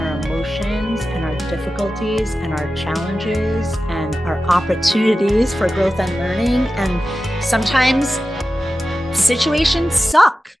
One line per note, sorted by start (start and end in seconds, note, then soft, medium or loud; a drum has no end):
0.00 0.20 E1 medium
0.00 2.17 E3 medium
0.00 0.61 G#3 medium
0.00 0.21 C#4 soft
0.00 5.26 G#4 medium
0.00 10.12 C#5 medium
0.00 0.25 D#5 medium
0.00 2.15 F#5 medium
0.00 5.25 C#6 medium
0.22 0.97 B1 medium
0.22 1.39 C#4 medium
0.22 0.63 C#5 medium
0.22 kick medium
0.22 closed hi-hat soft
0.61 1.78 G#3 medium
0.61 1.65 B4 medium
0.61 kick medium
0.61 closed hi-hat soft
1.00 2.14 B1 medium
1.00 4.12 F#4 medium
1.00 closed hi-hat soft
1.39 2.56 C#4 medium
1.39 snare medium
1.39 closed hi-hat medium
1.65 2.15 A4 medium
1.78 2.95 G#3 soft
1.78 closed hi-hat soft
2.17 3.31 E1 loud
2.17 5.29 E3 medium
2.17 3.31 G#4 medium
2.17 5.26 G#5 medium
2.17 kick loud
2.17 closed hi-hat medium
2.57 3.34 C#4 soft
2.57 closed hi-hat soft
2.95 3.73 G#3 medium
2.95 snare loud
2.95 closed hi-hat medium
3.34 4.08 E1 medium
3.34 4.51 C#4 soft
3.34 closed hi-hat soft
3.73 4.89 G#3 medium
3.73 kick medium
3.73 closed hi-hat soft
4.12 4.86 E1 medium
4.12 5.67 F#4 medium
4.12 closed hi-hat medium
4.51 6.07 C#4 medium
4.51 4.91 E4 medium
4.51 snare medium
4.51 closed hi-hat medium
4.90 5.71 G#3 soft
4.90 5.30 F#4 medium
4.90 closed hi-hat soft
5.28 5.85 E1 medium
5.28 5.68 C#3 medium
5.28 5.68 E3 medium
5.28 8.40 E3 medium
5.28 5.69 F#3 medium
5.28 5.69 B3 medium
5.28 5.67 D#4 medium
5.28 5.90 G#4 medium
5.28 5.65 G#4 medium
5.28 10.12 B4 medium
5.28 8.38 F#5 medium
5.28 8.38 D#6 medium
5.28 kick loud
5.28 closed hi-hat medium
5.67 6.06 B3 soft
5.67 6.08 D#4 soft
5.67 6.46 F#4 medium
5.67 6.07 G#4 soft
5.67 closed hi-hat medium
5.72 6.04 F#3 soft
5.87 6.43 E1 medium
5.87 6.08 B4 medium
6.05 6.45 F#3 medium
6.05 6.46 B3 soft
6.05 8.02 C#4 medium
6.05 6.45 D#4 soft
6.05 6.68 C#5 medium
6.05 8.76 C#5 medium
6.05 snare medium
6.05 closed hi-hat soft
6.10 6.42 G#4 medium
6.31 8.98 F#5 medium
6.44 7.21 G#1 medium
6.44 6.85 D#4 medium
6.44 6.66 E4 medium
6.44 6.84 G#4 medium
6.44 kick medium
6.44 closed hi-hat soft
6.48 6.84 F#3 soft
6.48 6.84 B3 soft
6.58 9.21 G#5 medium
6.66 7.61 F#4 soft
6.66 6.86 A4 medium
6.83 7.24 C#3 medium
6.83 7.23 E3 medium
6.83 7.24 F#3 medium
6.83 8.49 G#3 medium
6.83 7.24 B3 medium
6.83 7.23 D#4 medium
6.83 7.21 G#4 medium
6.83 7.43 B4 medium
6.83 kick medium
6.83 closed hi-hat medium
7.22 8.37 G#1 medium
7.22 7.62 B3 soft
7.22 7.63 D#4 soft
7.22 7.62 G#4 medium
7.22 7.43 A4 medium
7.22 closed hi-hat soft
7.27 7.59 F#3 soft
7.43 8.49 B4 soft
7.43 7.61 C#5 medium
7.61 8.01 F#3 medium
7.61 8.02 B3 medium
7.61 10.12 F#4 medium
7.61 8.43 D#5 medium
7.61 snare medium
7.61 closed hi-hat medium
7.65 8.01 D#4 medium
7.65 7.99 G#4 medium
8.00 8.42 B3 soft
8.00 8.79 C#4 medium
8.00 8.41 D#4 soft
8.00 8.40 G#4 soft
8.00 closed hi-hat soft
8.05 8.41 F#3 soft
8.40 9.54 E1 medium
8.40 8.80 C#3 medium
8.40 8.80 E3 medium
8.40 10.12 E3 medium
8.40 8.81 F#3 medium
8.40 8.81 B3 medium
8.40 10.12 A4 medium
8.40 8.79 A4 medium
8.40 10.12 C#5 medium
8.40 10.12 C#6 medium
8.40 kick medium
8.40 closed hi-hat medium
8.44 8.77 C#5 medium
8.78 9.57 C#4 soft
8.78 9.19 A4 soft
8.78 9.18 C#5 soft
8.78 closed hi-hat medium
8.83 9.16 F#3 soft
8.83 9.19 B3 soft
9.18 9.57 F#3 soft
9.18 9.96 A3 medium
9.18 9.58 B3 soft
9.18 9.57 A4 medium
9.18 10.12 E5 medium
9.18 snare medium
9.18 closed hi-hat soft
9.23 9.55 C#5 medium
9.56 10.12 E1 medium
9.56 9.97 B3 soft
9.56 10.12 C#4 soft
9.56 9.97 A4 medium
9.56 9.96 C#5 medium
9.56 kick medium
9.56 closed hi-hat soft
9.62 9.96 F#3 medium
9.96 10.12 C#3 medium
9.96 10.12 E3 medium
9.96 10.12 F#3 medium
9.96 10.12 A3 medium
9.96 10.12 B3 medium
9.96 10.12 A4 medium
9.96 10.12 C#5 medium
9.96 kick medium
9.96 closed hi-hat medium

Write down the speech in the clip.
our emotions and our difficulties and our challenges and our opportunities for growth and learning. And sometimes situations suck